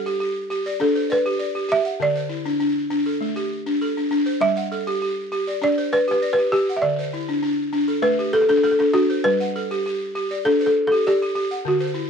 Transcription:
Already playing: G4 A4 F#5
0.06 G4
0.20 G4
0.50 G4
0.66 D5
0.80 D4 A4
0.96 C5
1.10 B4 D5
1.26 G4
1.39 D5
1.55 G4
1.69 G4 E5
1.85 F#5
2.00 D3 D5
2.16 C5
2.29 E4
2.45 D4
2.60 D4
2.90 D4
3.06 A4
3.21 A3
3.36 G4
3.66 D4
3.82 A4
3.97 D4
4.11 D4
4.26 C5
4.41 G3 E5
4.57 F#5
4.72 A4
4.87 G4
5.02 G4
5.32 G4
5.47 D5
5.62 D4 D5
5.78 C5
5.92 B4 D5
6.08 G4 B4
6.22 D5
6.33 B4
6.38 G4
6.52 G4
6.69 F#5
6.76 E5
6.82 D3 D5
6.99 C5
7.13 E4
7.29 D4
7.43 D4
7.73 D4
7.88 A4
8.02 A3 B4
8.19 G4
8.33 A4
8.41 A4
8.49 D4 A4
8.57 A4
8.63 A4
8.71 A4
8.79 D4 A4
8.93 D4 F#4
9.10 C5
9.24 G3 B4
9.40 F#5
9.56 A4
9.71 G4
9.86 G4
10.15 G4
10.31 D5
10.45 D4 A4
10.61 C5
10.66 A4
10.87 A4
10.92 G4
11.07 G4 D5
11.22 G4
11.35 G4
11.51 F#5
11.65 D3 F#4
11.80 C5
11.94 E4

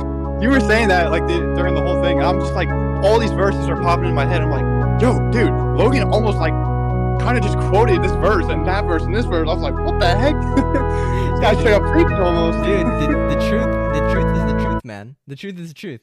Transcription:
Already playing: C#2 C#3
0.00 E4
0.25 C#4
0.53 G#3 G#4
0.81 C#4
1.09 E4
1.38 C#4
1.64 G#3 C#5
1.91 C#4
2.17 E4
2.44 C#4
2.70 G#3 A4
2.97 C#4
3.24 E4
3.49 C#4
3.78 B1 B2 G#4
4.05 B3
4.32 D#4
4.57 B3
4.83 F#3 F#4
5.10 B3
5.36 D#4
5.62 B3
5.88 F#3
6.14 B3
6.39 D#4
6.66 B3
6.91 F#3
7.17 B3
7.42 D#4
7.68 B3
7.95 E1 E2 G#4
8.22 B3
8.48 E4
8.74 G#4
9.00 B2
9.26 B3
9.52 E4
9.77 G#4
10.02 B2 B4
10.27 B3
10.52 E4
10.79 G#4
11.05 B2
11.32 B3
11.58 E4
11.84 G#4
12.09 A1 A2 D#5
12.36 A3
12.62 E4
12.88 A4
13.12 E3 C#5
13.39 A3
13.63 E4
13.90 A4
14.16 E3 B4
14.41 A3
14.67 E4

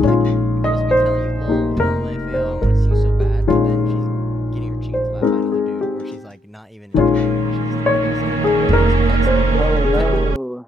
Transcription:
Already playing: D#3 G#4
0.00 A#1 G#3 C#4
0.07 F4
0.64 D#5
0.91 C5
1.48 A#3 D#4 G4
1.77 F1 A#4
2.34 C5
2.62 G#1 A#4
2.91 G#4
3.20 G4
3.47 A#1 D#3 G#3 C#4 F4
4.94 C5
5.21 G#3 C4 D#4 A#4
5.52 G#4
5.81 G4
6.94 A#1 D#3 G#3 A#3 C#4
6.99 F4
7.86 C#5
8.44 G#4
8.69 F1
8.73 A#4
9.27 C5
9.55 A#4
9.84 G#4
10.13 G4

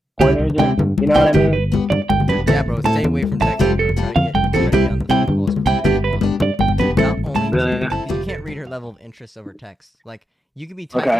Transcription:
0.20 C2 E3 E4 G4, muted steel-string acoustic guitar stroke, high conga, low conga
0.39 C2
0.50 low conga
0.58 C3 E3 C4 E4 G4 G5, high conga, low conga
0.78 G2, low conga
0.98 high conga, low conga
1.07 low conga
1.14 C2 E3 C4 E4 G4 G5
1.33 G1 B3 G4, muted steel-string acoustic guitar stroke, high conga, low conga
1.53 B4
1.72 B3 G4, high conga
1.90 G2 D5, low conga
2.09 G1 G5, high conga
2.20 low conga
2.28 G2 B3 D4 G4 B4
2.37 E1
2.46 A1 C4 E4 A4, high conga, low conga
2.66 A1
2.77 low conga
2.84 A2 C4 E4 A4 A5, high conga, low conga
3.03 E2, low conga
3.23 high conga, low conga
3.32 low conga
3.40 A1 C4 E4 A4 A5
3.59 F1 G3 C4 F4 G4 A4, high conga, low conga
3.79 A4
3.89 low conga
3.96 G3 F4 A4, muted steel-string acoustic guitar stroke
4.16 F2 F5, low conga
4.34 F1 G5, high conga
4.44 low conga
4.53 F2 G3 C4 F4 A4
4.63 B1
4.72 C2 G3 C4 E4 G4, high conga, low conga
4.90 C2
5.00 low conga
5.09 C3 G3 C4 E4 G5, high conga, low conga
5.28 G2, low conga
5.47 high conga, low conga
5.56 low conga
5.66 C2 G3 C4 E4 G4 G5
5.84 G1 B3 D4 G4, high conga, low conga
6.04 B4
6.13 low conga
6.21 B3 D4 G4, high conga
6.40 G2 D5, low conga
6.59 G1 G5, high conga
6.68 low conga
6.78 G2 B3 D4 G4 B4
6.88 E1
6.97 A1 C4 E4 A4, high conga, low conga
7.08 low conga
7.17 A1
7.26 low conga
7.35 A2 E4 A4 A5, muted steel-string acoustic guitar stroke, high conga, low conga
7.45 low conga
7.53 E2, low conga
7.72 high conga
7.81 low conga
7.90 F#1 C4 E4 A4 A5
8.01 low conga
8.09 F1 G3 C4 F4 G4, muted steel-string acoustic guitar stroke, high conga, low conga
8.29 A4
8.38 low conga
8.46 G3 C4 F4 A4, high conga
8.57 low conga
8.65 F2 F5, low conga
8.75 low conga
8.84 F1 G5, high conga
8.94 low conga
9.02 F2 G3 C4 F4 A4, low conga
9.13 D2

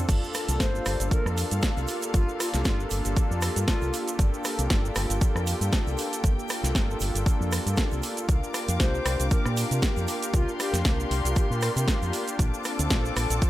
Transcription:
0.08 G1 A#3 D4 F4 G4 A4 F5, kick, closed hi-hat, crash, shaker
0.24 shaker
0.34 cross-stick, open hi-hat, shaker
0.48 C2, closed hi-hat, shaker
0.60 C5, kick, snare, closed hi-hat, shaker
0.75 shaker
0.86 G1 A#3 D4 F4 A4, cross-stick, open hi-hat, shaker
1.00 G1, closed hi-hat, shaker
1.11 A#4, kick, closed hi-hat, shaker
1.25 F2, cross-stick, shaker
1.36 A#3 D4 F4 A4, open hi-hat, shaker
1.50 G2, closed hi-hat, shaker
1.52 shaker
1.62 kick, snare, closed hi-hat, shaker
1.64 shaker
1.77 C2, shaker
1.88 open hi-hat, shaker
2.01 closed hi-hat, shaker
2.03 shaker
2.14 G1 A#3 D4 F4 A4, kick, closed hi-hat, shaker
2.29 shaker
2.40 F4, cross-stick, open hi-hat, shaker
2.53 C2 F4, snare, closed hi-hat, shaker
2.65 F4, kick, snare, closed hi-hat, shaker
2.66 shaker
2.80 shaker
2.90 G1 A#3 D4 F4 A4, open hi-hat, shaker
3.04 G1, closed hi-hat, shaker
3.16 kick, closed hi-hat, shaker
3.31 F2, shaker
3.41 A#3 D4 F4 A4, cross-stick, open hi-hat, shaker
3.56 G2 F4, closed hi-hat, shaker
3.68 kick, snare, closed hi-hat, shaker
3.81 C2, shaker
3.83 shaker
3.94 open hi-hat, shaker
4.08 closed hi-hat, shaker
4.18 G1 A#3 D4 F4 A4 G5, kick, closed hi-hat, shaker
4.34 shaker
4.44 cross-stick, open hi-hat, shaker
4.58 C2, closed hi-hat, shaker
4.70 G1, kick, snare, closed hi-hat, shaker
4.85 shaker
4.95 G1 A#3 D4 F4 A4, cross-stick, open hi-hat, shaker
5.10 G1, closed hi-hat, shaker
5.21 kick, closed hi-hat, shaker
5.35 F2, cross-stick, shaker
5.46 A#3 D4 F4 A4, open hi-hat, shaker
5.61 G2, closed hi-hat, shaker
5.72 kick, snare, closed hi-hat, shaker
5.87 C2, shaker
5.98 open hi-hat, shaker
6.13 closed hi-hat, shaker
6.23 G1 A#3 D4 F4 A4, kick, closed hi-hat, shaker
6.39 shaker
6.49 cross-stick, open hi-hat, shaker
6.63 C2, snare, closed hi-hat, shaker
6.65 shaker
6.75 G1, kick, snare, closed hi-hat, shaker
6.91 shaker
7.00 G1 A#3 D4 F4 A4, open hi-hat, shaker
7.14 G1, closed hi-hat, shaker
7.16 shaker
7.26 kick, closed hi-hat, shaker
7.28 shaker
7.40 F2, shaker
7.51 A#3 D4 F4 A4, cross-stick, open hi-hat, shaker
7.66 G2, closed hi-hat, shaker
7.76 kick, snare, closed hi-hat, shaker
7.79 shaker
7.91 C2, shaker
7.93 shaker
8.03 open hi-hat, shaker
8.17 closed hi-hat, shaker
8.29 C2 A#3 D4 F4 G4 A#4 F5 D6, kick, closed hi-hat, shaker
8.44 shaker
8.54 cross-stick, open hi-hat, shaker
8.68 F2, closed hi-hat, shaker
8.80 C5, kick, snare, closed hi-hat, shaker
8.95 shaker
9.05 C2 A#3 D4 F4 G4, cross-stick, open hi-hat, shaker
9.19 C2, closed hi-hat, shaker
9.31 A#4, kick, closed hi-hat, shaker
9.45 A#2, cross-stick, shaker
9.56 A#3 D4 F4 G4, open hi-hat, shaker
9.71 C3, closed hi-hat, shaker
9.82 kick, snare, closed hi-hat, shaker
9.84 shaker
9.96 F2, shaker
9.98 shaker
10.08 open hi-hat, shaker
10.22 closed hi-hat, shaker
10.33 C2 A#3 D4 F4 G4 C6, kick, closed hi-hat, shaker
10.49 shaker
10.60 G4, cross-stick, open hi-hat, shaker
10.73 F2, snare, closed hi-hat, shaker
10.85 C2, kick, snare, closed hi-hat, shaker
11.00 shaker
11.10 C2 A#3 D4 F4 G4, open hi-hat, shaker
11.25 C2 G4, closed hi-hat, shaker
11.36 G4, kick, closed hi-hat, shaker
11.38 shaker
11.50 A#2, shaker
11.61 A#3 D4 F4 G4 A#4, cross-stick, open hi-hat, shaker
11.75 C3 A#4, closed hi-hat, shaker
11.77 shaker
11.88 kick, snare, closed hi-hat, shaker
12.02 F2, shaker
12.13 open hi-hat, shaker
12.27 closed hi-hat, shaker
12.38 A#1 A#3 C4 D4 F4 A4 A5 D6, kick, closed hi-hat, shaker
12.54 shaker
12.64 cross-stick, open hi-hat, shaker
12.78 D2, closed hi-hat, shaker
12.90 A#1, kick, snare, closed hi-hat, shaker
12.91 shaker
13.05 shaker
13.16 A#1 C4 D4 F4 A4, cross-stick, open hi-hat, shaker
13.29 A#1, closed hi-hat, shaker
13.31 shaker
13.42 kick, closed hi-hat, shaker

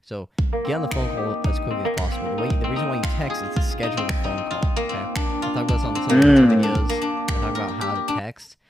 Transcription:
0.39 kick
0.53 A#3
0.64 C4
0.91 D#4, finger snap, kick
1.17 G4
1.44 D#4, kick
1.71 C4
1.85 A#3
1.97 finger snap, kick
2.12 C4
2.38 D#4
2.50 kick
2.64 C4
2.76 D#4
3.03 F4, finger snap, kick
3.30 G#4
3.56 F4, kick
3.83 D#4
3.97 C4
4.09 finger snap, kick
4.24 D#4
4.51 F4
4.63 kick
4.76 A#3
4.89 C4
5.16 D4, finger snap, kick
5.42 F4
5.68 D4, kick
5.95 C4
6.09 A#3
6.22 finger snap, kick
6.36 C4
6.63 D4
6.75 kick
6.89 A#3
7.01 D4
7.28 G4, finger snap, kick
7.55 A#4
7.81 G4
8.08 D4

